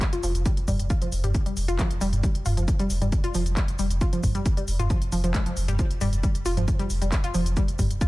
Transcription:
0.01 kick, clap, closed hi-hat, shaker
0.13 F1 F4, closed hi-hat, shaker
0.23 F1 F3, open hi-hat, shaker
0.35 F1, closed hi-hat, shaker
0.46 G3, kick, closed hi-hat, shaker
0.57 F1, closed hi-hat, shaker
0.68 F1 G3, kick, mid tom, open hi-hat, shaker
0.79 F1, closed hi-hat, shaker
0.90 F4, kick, closed hi-hat, shaker
1.02 F1 F3, closed hi-hat, shaker
1.12 F1, open hi-hat, shaker
1.24 F1 G3, closed hi-hat, mid tom, shaker
1.35 kick, closed hi-hat, shaker
1.46 F1 G3, closed hi-hat, shaker
1.57 F1, open hi-hat, shaker
1.68 F1 F4, closed hi-hat, shaker
1.79 F3, kick, clap, closed hi-hat, shaker
1.91 F1, closed hi-hat, shaker
2.01 F1 G3, open hi-hat, shaker
2.13 F1, closed hi-hat, mid tom, shaker
2.23 G3, kick, closed hi-hat, shaker
2.35 F1, closed hi-hat, shaker
2.46 F1 F4, mid tom, open hi-hat, shaker
2.57 F1 F3, closed hi-hat, shaker
2.68 kick, closed hi-hat, shaker
2.79 F1 G3, closed hi-hat, shaker
2.90 F1, open hi-hat, shaker
3.02 F1 G3, closed hi-hat, mid tom, shaker
3.12 kick, closed hi-hat, shaker
3.24 F1 F4, closed hi-hat, shaker
3.34 F1 F3, open hi-hat, shaker
3.46 F1, closed hi-hat, shaker
3.57 G3, kick, clap, closed hi-hat, shaker
3.68 F1, closed hi-hat, shaker
3.79 F1 G3, open hi-hat, shaker
3.91 F1, closed hi-hat, shaker
4.01 F4, kick, closed hi-hat, shaker
4.13 F1 F3, closed hi-hat, shaker
4.23 F1, kick, mid tom, open hi-hat, shaker
4.35 F1 G3, closed hi-hat, shaker
4.46 kick, closed hi-hat, shaker
4.57 F1 G3, closed hi-hat, shaker
4.68 F1, open hi-hat, shaker
4.79 F1 F4, closed hi-hat, mid tom, shaker
4.90 F3, kick, closed hi-hat, shaker
5.02 F1, closed hi-hat, shaker
5.12 F1 F3, open hi-hat, shaker
5.24 F1 F3, closed hi-hat, shaker
5.34 G#3, kick, clap, closed hi-hat, shaker
5.46 F1 F3, closed hi-hat, shaker
5.57 F1, open hi-hat, shaker
5.68 F1 G3, closed hi-hat, mid tom, shaker
5.79 F3, kick, closed hi-hat, shaker
5.91 F1, closed hi-hat, shaker
6.01 F1 G3, mid tom, open hi-hat, shaker
6.13 F1, closed hi-hat, shaker
6.23 G3, kick, closed hi-hat, shaker
6.35 F1, closed hi-hat, shaker
6.46 F1 F4, open hi-hat, shaker
6.57 F1 F3, closed hi-hat, mid tom, shaker
6.68 kick, closed hi-hat, shaker
6.79 F1 G3, closed hi-hat, shaker
6.90 F1, open hi-hat, shaker
7.02 F1 G3, closed hi-hat, shaker
7.12 kick, clap, closed hi-hat, shaker
7.24 F1 F4, closed hi-hat, shaker
7.34 F1 F3, open hi-hat, shaker
7.46 F1, closed hi-hat, shaker
7.57 G3, kick, closed hi-hat, shaker
7.68 F1, closed hi-hat, shaker
7.79 F1 G3, kick, mid tom, open hi-hat, shaker
7.90 F1, closed hi-hat, shaker
8.01 F4, kick, closed hi-hat, shaker

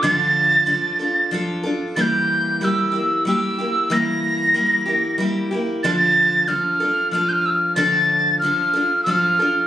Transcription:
0.02 D3 F3 D4 F4 A4 A6
0.66 F3 D4 F4 A4
0.99 D4 F4 A4
1.31 F3 D4 F4 A4
1.63 D4 F4 A4
1.96 E3 G3 A#3 E4 G4 A6
2.01 G6
2.61 G3 A#3 E4 G4 E6 G6
2.92 E4 G4
2.96 A#3
3.25 G3 A#3 E4 G4 E6
3.59 A#3 E4 G4
3.90 E3 G3 A#3 E4 G4 A#6
4.54 G3 A#3 E4 G4
4.86 A#3 E4 G4
5.18 G3 A#3 E4 G4
5.51 A#3 E4 G4
5.83 D3 F3 D4 F4 A4 A6
6.48 F3 D4 F4 A4 F6
6.80 D4 F4 A4
7.11 F3 D4 F4 A4 F6
7.29 G6
7.33 F6
7.46 E6
7.50 F6
7.76 D3 F3 D4 F4 A4 A6
8.39 F3 F6
8.43 D4 F4 A4
8.73 D4 F4 A4
9.04 F3 D4 F6
9.08 F4 A4
9.39 D4 F4 A4

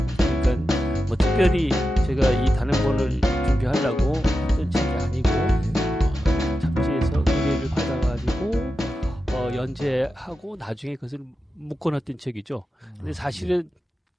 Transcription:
Already playing: B1
0.07 snare
0.19 C#2 B3 C#4 E4, kick, snare, closed hi-hat
0.43 kick, closed hi-hat
0.56 E2
0.69 C#2 B3 C#4 E4, snare, closed hi-hat
0.94 F#1, closed hi-hat
1.07 closed hi-hat
1.20 G#1 G#3 C4 F#4, kick, snare, closed hi-hat
1.44 C2, kick, closed hi-hat
1.58 closed hi-hat
1.70 G#3 C4 F#4, snare, closed hi-hat
1.96 D#2, kick, closed hi-hat
2.22 G#1 G#3 C4 F#4, kick, snare, closed hi-hat
2.46 kick, closed hi-hat
2.59 C2
2.72 G#1 G#3 C4 D#4, snare, closed hi-hat
2.98 C2, closed hi-hat
3.10 closed hi-hat
3.23 B3 C#4 F4, kick, snare, closed hi-hat
3.48 G#1, kick, closed hi-hat
3.73 B3 C#4 G#4, snare, closed hi-hat
3.85 muted fingered electric bass stroke
3.98 B1, kick, closed hi-hat
4.13 snare
4.24 C#2 B3 C#4 D#4, kick, snare, closed hi-hat
4.49 kick, closed hi-hat
4.61 F2
4.74 C#2 B3 C#4 F4, snare, closed hi-hat
4.98 F1, closed hi-hat
5.13 closed hi-hat
5.25 F#1 A3 E4 F#4, kick, snare, closed hi-hat
5.49 A1, kick, closed hi-hat
5.63 closed hi-hat
5.74 A3 E4 F#4, snare, closed hi-hat
6.00 C#2, kick, closed hi-hat
6.13 snare
6.25 C#2 B3 C#4 E4, kick, snare
6.38 snare
6.63 E2, high tom
6.75 C#2 B3 C#4 E4, mid tom
7.01 B1, floor tom
7.13 C#2, floor tom
7.26 C#2 B3 C#4 E4, kick, snare, crash
7.51 closed hi-hat
7.64 D#2, closed hi-hat
7.76 B3 C#4 E4, snare, closed hi-hat
8.02 C#2, kick, closed hi-hat
8.16 snare
8.27 B3 C#4 E4, kick, snare, closed hi-hat
8.52 C#2 B3 C#4 E4, kick, closed hi-hat
8.79 B1 B3 C#4 E4, snare, closed hi-hat
9.03 E1, kick, closed hi-hat
9.16 F#1
9.28 G#1 G#3 C4 F#4, kick, snare, closed hi-hat
9.53 closed hi-hat
9.66 A1, closed hi-hat
9.79 G#1 G#3 C4 F#4, snare, closed hi-hat
10.04 F#2, kick, closed hi-hat
10.29 G#2 G#3 C4 F#4, kick, snare, closed hi-hat
10.53 D#2 G#3 C4 D#4, kick, closed hi-hat
10.80 G#3 C4 F#4
11.04 F#1, snare
11.18 snare

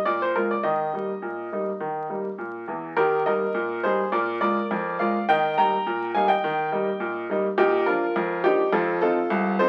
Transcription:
0.05 A#2 D5
0.22 C5
0.36 G#3 A#3 F4 A#4
0.51 D5
0.63 D#3 D#5
0.93 G3 A#3 D#4
1.22 A#2
1.52 G3 A#3 D#4
1.80 D#3
2.10 G3 A#3 D#4
2.38 A#2
2.68 E2 E3
2.97 D#3 G4 A#4
3.26 G3 A#3 D#4 A#4 D#5
3.54 A#2
3.84 G3 A#3 D#4 G#4 C5
4.12 A#2 A#4 D5
4.41 G#3 A#3 F4 A#4 D5
4.71 F2
4.99 G#3 A#3 F4 D5 F5
5.29 D#3 D#5 G5
5.58 G3 A#3 D#4 G5 A#5
5.86 A#2
6.15 G3 A#3 D#4 F5 G#5
6.28 D#5 G5
6.44 D#3
6.72 G3 A#3 D#4
7.00 A#2
7.30 G3 A#3 D#4
7.58 A#2 D#4 G4
7.86 F3 A#3 D4 F4 A#4
8.16 F2
8.44 F3 A#3 D4 D#4 G4
8.72 F2 F4 A4
9.02 F3 C4 D#4 F4 A4
9.30 C2
9.59 F3 C4 D#4 A4 C5

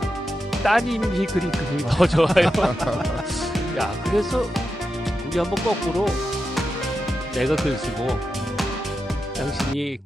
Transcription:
Already playing: G4
0.01 G1 G2 B3 D4 G4 D5 B5 D6, kick, closed hi-hat, cabasa
0.15 closed hi-hat, cabasa
0.28 G1, closed hi-hat, cabasa
0.40 G1, closed hi-hat, cabasa
0.53 G2, kick, snare, closed hi-hat, cabasa
0.66 closed hi-hat, cabasa
0.78 G1, cabasa
0.91 G1, closed hi-hat, cabasa
1.02 G1 B4, kick, snare, closed hi-hat, cabasa
1.16 closed hi-hat, cabasa
1.28 G1 G2 B3 D4 G4 F5, closed hi-hat, cabasa
1.41 G1, closed hi-hat, cabasa
1.54 G1, kick, snare, closed hi-hat, cabasa
1.66 closed hi-hat, cabasa
1.79 G2, closed hi-hat, cabasa
1.91 G1, closed hi-hat, cabasa
2.04 D#1 D#3 A#3 D#4 F4 D#5 A#5 D#6, kick, closed hi-hat, cabasa
2.17 closed hi-hat, cabasa
2.29 D#1, closed hi-hat, cabasa
2.42 D#1, closed hi-hat, cabasa
2.54 D#1, kick, snare, closed hi-hat, cabasa
2.67 closed hi-hat, cabasa
2.78 D#1 D4, snare, cabasa
2.92 D#2, closed hi-hat, cabasa
3.03 D#2 D#4, kick, closed hi-hat, cabasa
3.17 closed hi-hat, cabasa
3.30 D#1, kick, closed hi-hat, cabasa
3.41 D#1 F4, closed hi-hat, cabasa
3.55 D#1 D#3 A#3 D#4 F4 F5, kick, snare, closed hi-hat, cabasa
3.68 closed hi-hat, cabasa
3.79 D#2 G4, closed hi-hat, cabasa
3.93 A#1, closed hi-hat, cabasa
4.04 A#1 A#2 A#3 D4 F4 D5 D6, kick, closed hi-hat, cabasa
4.18 closed hi-hat, cabasa
4.29 A#1 F4, kick, closed hi-hat, cabasa
4.43 A#1, closed hi-hat, cabasa
4.54 A#2 G4, kick, snare, closed hi-hat, cabasa
4.69 closed hi-hat, cabasa
4.80 A#1 F4, closed hi-hat, cabasa
4.94 A#1, closed hi-hat, cabasa
5.06 F1, kick, snare, closed hi-hat, cabasa
5.19 closed hi-hat, cabasa
5.32 F1 A#2 A#3 D4 F4 F5, closed hi-hat, cabasa
5.44 F1, closed hi-hat, cabasa
5.57 A#1, snare, closed hi-hat, cabasa
5.70 closed hi-hat, cabasa
5.81 A#1 F4, closed hi-hat, cabasa
5.95 A#1, closed hi-hat, cabasa
6.06 C2 C3 C4 D#4 G4 C5 D#5 G5 D#6, kick, closed hi-hat, crash, downlifter, cabasa
6.20 closed hi-hat, cabasa
6.33 C2, open hi-hat, cabasa
6.45 C2, closed hi-hat, cabasa
6.56 C2 A#4, kick, snare, clap, closed hi-hat, cabasa
6.70 closed hi-hat, cabasa
6.81 C2 C5, snare, open hi-hat, cabasa
6.96 G1, closed hi-hat, cabasa
7.08 G1, kick, closed hi-hat, cabasa
7.21 closed hi-hat, cabasa
7.33 C2, open hi-hat, cabasa
7.46 C2, closed hi-hat, cabasa
7.59 C2 C3 C4 D#4 G4 F5, kick, snare, clap, closed hi-hat, cabasa
7.71 closed hi-hat, cabasa
7.82 G1 F4, open hi-hat, cabasa
7.96 A#1, closed hi-hat, cabasa
8.07 G1 G2 B3 D4 G4 B4 D5 D6, kick, closed hi-hat, cabasa
8.22 closed hi-hat, cabasa
8.34 G1, open hi-hat, cabasa
8.47 G1, closed hi-hat, cabasa
8.58 G2 G4, kick, snare, clap, closed hi-hat, cabasa
8.72 closed hi-hat, cabasa
8.85 G1, open hi-hat, cabasa
8.97 G1, closed hi-hat, cabasa
9.10 D1, kick, snare, closed hi-hat, cabasa
9.23 closed hi-hat, cabasa
9.35 D1 G2 B3 D4 G4 F5, open hi-hat, cabasa
9.48 D1, closed hi-hat, cabasa
9.60 G1, kick, snare, clap, closed hi-hat, cabasa

